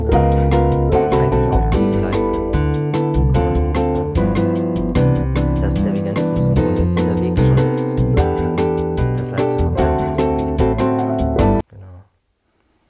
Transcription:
Already playing: upright bass D2, nylon-string guitar A2, grand piano A4 C5 E5 F5
0.09 upright bass C#2, nylon-string guitar C#3 B3 F4 A#4, grand piano A#4, kick, closed hi-hat
0.13 grand piano D#5 F5
0.32 closed hi-hat
0.51 nylon-string guitar B3 F4 A#4, cross-stick, closed hi-hat
0.72 kick, closed hi-hat
0.89 upright bass D2, nylon-string guitar D3 C4 F#4 A4, grand piano A4 C5 E5, kick, closed hi-hat
0.95 grand piano F#5
1.11 upright bass C2, nylon-string guitar C4 F#4 A4, grand piano B5, cross-stick, closed hi-hat
1.31 upright bass B1, nylon-string guitar C4 F#4 A4, grand piano A5, closed hi-hat
1.52 upright bass A1, grand piano F#5, kick, closed hi-hat
1.72 upright bass G1, nylon-string guitar G3 B3 E4 A4, kick, cross-stick, closed hi-hat
1.92 upright bass G1, closed hi-hat
2.13 nylon-string guitar B3 E4 A4, cross-stick, closed hi-hat
2.33 kick, closed hi-hat
2.53 upright bass D2, nylon-string guitar D3, kick, closed hi-hat
2.74 closed hi-hat
2.93 nylon-string guitar B3 E4 A4, cross-stick, closed hi-hat
3.14 upright bass C2, kick, closed hi-hat
3.34 upright bass D2, nylon-string guitar D3 C4 F4 A4, kick, closed hi-hat
3.55 upright bass D2, closed hi-hat
3.75 nylon-string guitar C4 F4 A4, cross-stick, closed hi-hat
3.95 kick, closed hi-hat
4.15 upright bass G1, nylon-string guitar G2 F3 B3 E4, kick, closed hi-hat
4.35 nylon-string guitar F3 B3 E4, cross-stick, closed hi-hat
4.55 closed hi-hat
4.76 upright bass G1, kick, closed hi-hat
4.95 upright bass C2, nylon-string guitar C3 E3 B3 D4, kick, cross-stick, closed hi-hat
5.15 upright bass C2, closed hi-hat
5.35 nylon-string guitar E3 B3 D4, cross-stick, closed hi-hat
5.56 kick, closed hi-hat
5.76 nylon-string guitar G2, upright bass G2, kick, closed hi-hat
5.95 closed hi-hat
6.16 nylon-string guitar E3 B3 D4, cross-stick, closed hi-hat
6.36 upright bass C2, kick, closed hi-hat
6.56 upright bass F2, nylon-string guitar F3 B3 D#4 A4, kick, closed hi-hat
6.76 upright bass F2, closed hi-hat
6.96 nylon-string guitar B3 D#4 A4, cross-stick, closed hi-hat
7.17 kick, closed hi-hat
7.37 upright bass C2, nylon-string guitar C3 B3 D#4 A4, kick, closed hi-hat
7.57 nylon-string guitar B3 D#4 A4, cross-stick, closed hi-hat
7.77 closed hi-hat
7.97 upright bass B1, kick, closed hi-hat
8.14 upright bass E2, nylon-string guitar E3 D4 G4, grand piano A4 D5, kick, cross-stick, closed hi-hat
8.18 nylon-string guitar A4, grand piano F#5 G5
8.37 upright bass E2, closed hi-hat
8.58 nylon-string guitar D4 G4 A4, cross-stick, closed hi-hat
8.77 kick, closed hi-hat
8.97 upright bass B1, nylon-string guitar B2, kick, closed hi-hat
9.18 closed hi-hat
9.38 nylon-string guitar D4 G4 A4, cross-stick, closed hi-hat
9.58 upright bass E2, kick, closed hi-hat
9.75 upright bass D2, nylon-string guitar D3 C4 F#4 A4, grand piano C5 E5, kick, closed hi-hat
9.79 grand piano F#5 A5
9.98 upright bass D2, closed hi-hat
10.18 nylon-string guitar C4 F#4 A4, cross-stick, closed hi-hat
10.38 kick, closed hi-hat
10.58 upright bass A1, nylon-string guitar A2 C4 F#4 A4, kick, closed hi-hat
10.77 nylon-string guitar C4 F#4 A4, grand piano C5 E5 F#5 C6, cross-stick, closed hi-hat
10.98 grand piano F#5, closed hi-hat
11.09 grand piano E5
11.19 upright bass D2, kick, closed hi-hat
11.36 upright bass G1, nylon-string guitar G3 B3 E4 A4, grand piano B4 D5 E5, kick, cross-stick, closed hi-hat
11.42 grand piano A5

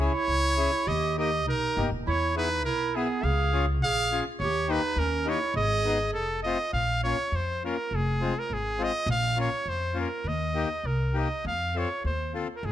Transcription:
Already playing: trumpet C#5
0.00 accordion C#4 E4 G#4, clarinet E4
0.28 upright bass C#2
0.57 accordion C#4 E4 G#4
0.87 upright bass D#2, clarinet G4, trumpet D#5
1.18 accordion A#3 D#4 G4, clarinet G4, trumpet D#5
1.47 upright bass B1, clarinet D#4, trumpet A#4
1.77 upright bass G1, accordion A#3 D#4 G4
1.91 upright bass D#1
2.07 upright bass E2, clarinet E4, trumpet C#5
2.36 accordion B3 E4 G#4, clarinet D#4, trumpet B4
2.65 upright bass B1, clarinet E4, trumpet A#4
2.95 accordion B3 E4 G#4, clarinet B3, trumpet G#4
3.23 upright bass C#2, clarinet G#4, trumpet F5
3.53 accordion C#4 F4 G#4
3.82 upright bass A#1, clarinet G#4, trumpet F5
4.12 accordion C#4 F4 G#4
4.40 upright bass D#2, clarinet G4, trumpet C#5
4.69 accordion A#3 D#4 G4, clarinet D#4, trumpet B4
4.96 upright bass D#2, clarinet C#4, trumpet A#4
5.26 accordion A#3 D#4 G4, trumpet C#5
5.30 clarinet E4
5.54 upright bass G#1, clarinet G#4, trumpet D#5
5.85 accordion B3 D#4 G#4
6.14 upright bass F1, trumpet A4
6.43 accordion A3 C4 F4, trumpet D#5
6.73 upright bass A#1, trumpet F5
7.04 accordion A#3 C#4 F4, trumpet C#5
7.32 upright bass F2, trumpet C5
7.64 accordion A#3 C#4 F4, trumpet A#4
7.91 upright bass F1, trumpet G#4
8.21 accordion G#3 C4 F4
8.39 trumpet A#4
8.50 upright bass G#1, trumpet G#4
8.79 accordion G#3 C4 F4
8.84 trumpet D#5
9.06 upright bass A#1
9.11 trumpet F5
9.36 accordion A#3 C#4 F4
9.40 trumpet C#5
9.66 upright bass F2, trumpet C5
9.94 accordion A#3 C#4 F4
10.00 trumpet A#4
10.24 upright bass D#2, trumpet D#5
10.55 accordion A#3 D#4 G4
10.84 upright bass C2, trumpet A#4
11.14 accordion A#3 D#4 G4, trumpet D#5
11.45 upright bass F2, trumpet F5
11.75 accordion C4 F4 A4, trumpet C#5
12.04 upright bass D#2, trumpet C5
12.34 accordion C4 F4 A4
12.56 trumpet A#4
12.63 upright bass G#2, trumpet G#4

